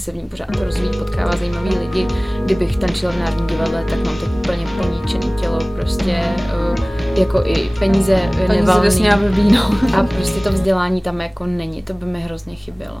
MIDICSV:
0, 0, Header, 1, 5, 480
1, 0, Start_track
1, 0, Key_signature, 5, "minor"
1, 0, Tempo, 779221
1, 332, Time_signature, 4, 2, 24, 8
1, 6560, End_track
2, 0, Start_track
2, 0, Title_t, "Harp"
2, 0, Program_c, 0, 46
2, 329, Note_on_c, 0, 68, 73
2, 938, Note_on_c, 0, 70, 65
2, 1047, Note_on_c, 0, 75, 66
2, 1176, Note_on_c, 0, 63, 71
2, 1285, Note_off_c, 0, 68, 0
2, 1288, Note_on_c, 0, 68, 71
2, 1896, Note_off_c, 0, 70, 0
2, 1899, Note_on_c, 0, 70, 66
2, 2008, Note_off_c, 0, 75, 0
2, 2011, Note_on_c, 0, 75, 69
2, 2139, Note_off_c, 0, 63, 0
2, 2142, Note_on_c, 0, 63, 64
2, 2251, Note_off_c, 0, 68, 0
2, 2253, Note_on_c, 0, 68, 76
2, 2861, Note_off_c, 0, 70, 0
2, 2863, Note_on_c, 0, 70, 66
2, 2970, Note_off_c, 0, 75, 0
2, 2973, Note_on_c, 0, 75, 65
2, 3100, Note_off_c, 0, 63, 0
2, 3102, Note_on_c, 0, 63, 67
2, 3210, Note_off_c, 0, 68, 0
2, 3212, Note_on_c, 0, 68, 77
2, 3819, Note_off_c, 0, 70, 0
2, 3821, Note_on_c, 0, 70, 69
2, 3931, Note_off_c, 0, 75, 0
2, 3933, Note_on_c, 0, 75, 66
2, 4060, Note_off_c, 0, 63, 0
2, 4062, Note_on_c, 0, 63, 67
2, 4171, Note_off_c, 0, 68, 0
2, 4173, Note_on_c, 0, 68, 77
2, 4781, Note_off_c, 0, 70, 0
2, 4784, Note_on_c, 0, 70, 68
2, 4890, Note_off_c, 0, 75, 0
2, 4893, Note_on_c, 0, 75, 72
2, 5021, Note_off_c, 0, 63, 0
2, 5024, Note_on_c, 0, 63, 69
2, 5129, Note_off_c, 0, 68, 0
2, 5132, Note_on_c, 0, 68, 80
2, 5738, Note_off_c, 0, 70, 0
2, 5740, Note_on_c, 0, 70, 67
2, 5848, Note_off_c, 0, 75, 0
2, 5851, Note_on_c, 0, 75, 66
2, 5977, Note_off_c, 0, 63, 0
2, 5980, Note_on_c, 0, 63, 73
2, 6087, Note_off_c, 0, 68, 0
2, 6089, Note_on_c, 0, 68, 76
2, 6560, Note_off_c, 0, 63, 0
2, 6560, Note_off_c, 0, 68, 0
2, 6560, Note_off_c, 0, 70, 0
2, 6560, Note_off_c, 0, 75, 0
2, 6560, End_track
3, 0, Start_track
3, 0, Title_t, "Tine electric piano"
3, 0, Program_c, 1, 4
3, 302, Note_on_c, 1, 56, 74
3, 321, Note_on_c, 1, 66, 68
3, 340, Note_on_c, 1, 70, 62
3, 357, Note_on_c, 1, 71, 77
3, 434, Control_c, 1, 64, 127
3, 1011, Note_off_c, 1, 56, 0
3, 1020, Note_off_c, 1, 66, 0
3, 1024, Note_on_c, 1, 56, 81
3, 1030, Note_off_c, 1, 70, 0
3, 1038, Note_off_c, 1, 71, 0
3, 1043, Note_on_c, 1, 66, 74
3, 1061, Note_on_c, 1, 70, 75
3, 1079, Note_on_c, 1, 59, 88
3, 2212, Note_off_c, 1, 56, 0
3, 2221, Note_off_c, 1, 66, 0
3, 2223, Note_on_c, 1, 56, 68
3, 2230, Note_off_c, 1, 70, 0
3, 2239, Note_off_c, 1, 59, 0
3, 2241, Note_on_c, 1, 66, 63
3, 2261, Note_on_c, 1, 70, 66
3, 2279, Note_on_c, 1, 59, 81
3, 2931, Note_off_c, 1, 56, 0
3, 2940, Note_off_c, 1, 66, 0
3, 2942, Note_on_c, 1, 56, 83
3, 2950, Note_off_c, 1, 70, 0
3, 2959, Note_off_c, 1, 59, 0
3, 2960, Note_on_c, 1, 66, 77
3, 2978, Note_on_c, 1, 70, 77
3, 2997, Note_on_c, 1, 59, 85
3, 4130, Note_off_c, 1, 56, 0
3, 4140, Note_off_c, 1, 66, 0
3, 4143, Note_on_c, 1, 58, 75
3, 4149, Note_off_c, 1, 70, 0
3, 4158, Note_off_c, 1, 59, 0
3, 4160, Note_on_c, 1, 64, 67
3, 4180, Note_on_c, 1, 68, 63
3, 4181, Control_c, 1, 64, 0
3, 4198, Note_on_c, 1, 73, 85
3, 4294, Control_c, 1, 64, 127
3, 4851, Note_off_c, 1, 58, 0
3, 4860, Note_off_c, 1, 64, 0
3, 4863, Note_on_c, 1, 58, 82
3, 4870, Note_off_c, 1, 68, 0
3, 4879, Note_off_c, 1, 73, 0
3, 4880, Note_on_c, 1, 52, 74
3, 4899, Note_on_c, 1, 68, 76
3, 6051, Note_off_c, 1, 58, 0
3, 6060, Note_off_c, 1, 52, 0
3, 6063, Note_on_c, 1, 58, 72
3, 6069, Note_off_c, 1, 68, 0
3, 6083, Note_on_c, 1, 52, 69
3, 6100, Note_on_c, 1, 68, 63
3, 6119, Note_on_c, 1, 73, 78
3, 6560, Note_off_c, 1, 52, 0
3, 6560, Note_off_c, 1, 58, 0
3, 6560, Note_off_c, 1, 68, 0
3, 6560, Note_off_c, 1, 73, 0
3, 6560, End_track
4, 0, Start_track
4, 0, Title_t, "Fingered electric bass"
4, 0, Program_c, 2, 33
4, 330, Note_on_c, 2, 32, 89
4, 1030, Note_off_c, 2, 32, 0
4, 1051, Note_on_c, 2, 32, 85
4, 2950, Note_off_c, 2, 32, 0
4, 2973, Note_on_c, 2, 32, 89
4, 4152, Note_off_c, 2, 32, 0
4, 4172, Note_on_c, 2, 34, 90
4, 4871, Note_off_c, 2, 34, 0
4, 4891, Note_on_c, 2, 34, 86
4, 6560, Note_off_c, 2, 34, 0
4, 6560, End_track
5, 0, Start_track
5, 0, Title_t, "Drums"
5, 330, Note_on_c, 9, 36, 90
5, 331, Note_on_c, 9, 42, 74
5, 392, Note_off_c, 9, 36, 0
5, 392, Note_off_c, 9, 42, 0
5, 465, Note_on_c, 9, 38, 45
5, 527, Note_off_c, 9, 38, 0
5, 572, Note_on_c, 9, 42, 56
5, 634, Note_off_c, 9, 42, 0
5, 701, Note_on_c, 9, 36, 80
5, 762, Note_off_c, 9, 36, 0
5, 813, Note_on_c, 9, 42, 82
5, 819, Note_on_c, 9, 38, 104
5, 875, Note_off_c, 9, 42, 0
5, 880, Note_off_c, 9, 38, 0
5, 943, Note_on_c, 9, 42, 36
5, 1005, Note_off_c, 9, 42, 0
5, 1054, Note_on_c, 9, 42, 62
5, 1116, Note_off_c, 9, 42, 0
5, 1188, Note_on_c, 9, 38, 30
5, 1249, Note_off_c, 9, 38, 0
5, 1290, Note_on_c, 9, 42, 79
5, 1291, Note_on_c, 9, 36, 100
5, 1351, Note_off_c, 9, 42, 0
5, 1352, Note_off_c, 9, 36, 0
5, 1530, Note_on_c, 9, 42, 54
5, 1592, Note_off_c, 9, 42, 0
5, 1662, Note_on_c, 9, 36, 81
5, 1723, Note_off_c, 9, 36, 0
5, 1773, Note_on_c, 9, 42, 74
5, 1778, Note_on_c, 9, 38, 100
5, 1835, Note_off_c, 9, 42, 0
5, 1840, Note_off_c, 9, 38, 0
5, 1908, Note_on_c, 9, 38, 32
5, 1969, Note_off_c, 9, 38, 0
5, 2011, Note_on_c, 9, 42, 59
5, 2073, Note_off_c, 9, 42, 0
5, 2149, Note_on_c, 9, 38, 48
5, 2211, Note_off_c, 9, 38, 0
5, 2254, Note_on_c, 9, 42, 79
5, 2315, Note_off_c, 9, 42, 0
5, 2391, Note_on_c, 9, 38, 42
5, 2452, Note_off_c, 9, 38, 0
5, 2494, Note_on_c, 9, 46, 64
5, 2499, Note_on_c, 9, 38, 41
5, 2556, Note_off_c, 9, 46, 0
5, 2561, Note_off_c, 9, 38, 0
5, 2623, Note_on_c, 9, 36, 85
5, 2685, Note_off_c, 9, 36, 0
5, 2734, Note_on_c, 9, 42, 79
5, 2740, Note_on_c, 9, 38, 112
5, 2796, Note_off_c, 9, 42, 0
5, 2801, Note_off_c, 9, 38, 0
5, 2869, Note_on_c, 9, 38, 42
5, 2931, Note_off_c, 9, 38, 0
5, 2974, Note_on_c, 9, 36, 84
5, 2974, Note_on_c, 9, 42, 66
5, 3035, Note_off_c, 9, 36, 0
5, 3036, Note_off_c, 9, 42, 0
5, 3104, Note_on_c, 9, 36, 83
5, 3165, Note_off_c, 9, 36, 0
5, 3214, Note_on_c, 9, 42, 79
5, 3276, Note_off_c, 9, 42, 0
5, 3345, Note_on_c, 9, 42, 37
5, 3407, Note_off_c, 9, 42, 0
5, 3452, Note_on_c, 9, 42, 60
5, 3513, Note_off_c, 9, 42, 0
5, 3583, Note_on_c, 9, 36, 89
5, 3645, Note_off_c, 9, 36, 0
5, 3692, Note_on_c, 9, 42, 82
5, 3697, Note_on_c, 9, 38, 100
5, 3753, Note_off_c, 9, 42, 0
5, 3759, Note_off_c, 9, 38, 0
5, 3827, Note_on_c, 9, 38, 34
5, 3888, Note_off_c, 9, 38, 0
5, 3931, Note_on_c, 9, 42, 62
5, 3936, Note_on_c, 9, 38, 33
5, 3992, Note_off_c, 9, 42, 0
5, 3998, Note_off_c, 9, 38, 0
5, 4170, Note_on_c, 9, 42, 79
5, 4172, Note_on_c, 9, 36, 99
5, 4232, Note_off_c, 9, 42, 0
5, 4234, Note_off_c, 9, 36, 0
5, 4307, Note_on_c, 9, 38, 46
5, 4368, Note_off_c, 9, 38, 0
5, 4411, Note_on_c, 9, 42, 55
5, 4472, Note_off_c, 9, 42, 0
5, 4541, Note_on_c, 9, 36, 85
5, 4603, Note_off_c, 9, 36, 0
5, 4650, Note_on_c, 9, 42, 82
5, 4655, Note_on_c, 9, 38, 100
5, 4711, Note_off_c, 9, 42, 0
5, 4717, Note_off_c, 9, 38, 0
5, 4778, Note_on_c, 9, 42, 38
5, 4840, Note_off_c, 9, 42, 0
5, 4890, Note_on_c, 9, 42, 67
5, 4952, Note_off_c, 9, 42, 0
5, 5025, Note_on_c, 9, 38, 34
5, 5087, Note_off_c, 9, 38, 0
5, 5130, Note_on_c, 9, 42, 82
5, 5131, Note_on_c, 9, 36, 99
5, 5192, Note_off_c, 9, 42, 0
5, 5193, Note_off_c, 9, 36, 0
5, 5371, Note_on_c, 9, 42, 57
5, 5433, Note_off_c, 9, 42, 0
5, 5501, Note_on_c, 9, 36, 81
5, 5563, Note_off_c, 9, 36, 0
5, 5611, Note_on_c, 9, 42, 84
5, 5616, Note_on_c, 9, 38, 105
5, 5672, Note_off_c, 9, 42, 0
5, 5678, Note_off_c, 9, 38, 0
5, 5746, Note_on_c, 9, 38, 35
5, 5808, Note_off_c, 9, 38, 0
5, 5850, Note_on_c, 9, 42, 65
5, 5911, Note_off_c, 9, 42, 0
5, 5986, Note_on_c, 9, 38, 47
5, 6048, Note_off_c, 9, 38, 0
5, 6089, Note_on_c, 9, 42, 81
5, 6151, Note_off_c, 9, 42, 0
5, 6226, Note_on_c, 9, 38, 43
5, 6287, Note_off_c, 9, 38, 0
5, 6328, Note_on_c, 9, 46, 67
5, 6333, Note_on_c, 9, 38, 43
5, 6390, Note_off_c, 9, 46, 0
5, 6395, Note_off_c, 9, 38, 0
5, 6459, Note_on_c, 9, 36, 85
5, 6521, Note_off_c, 9, 36, 0
5, 6560, End_track
0, 0, End_of_file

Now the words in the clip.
se v ní pořád rozvíjí, potkává zajímavý lidi. Kdybych tančila v Národní divadle, tak mám teď úplně poníčený tělo, prostě mm. o, jako i peníze, peníze nevalný. blbý, no. A prostě to vzdělání tam jako není, to by mi hrozně chybělo.